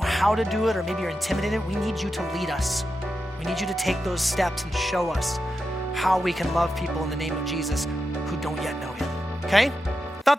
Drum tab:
RD |xxxxxxxxxxxx|xxxxxxxxxxxx|
SD |---o----oo--|---o----oo--|
BD |o-----o----o|o-----o----o|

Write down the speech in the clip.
how to do it or maybe you're intimidated. We need you to lead us. We need you to take those steps and show us how we can love people in the name of Jesus who don't yet know him. Okay? Thought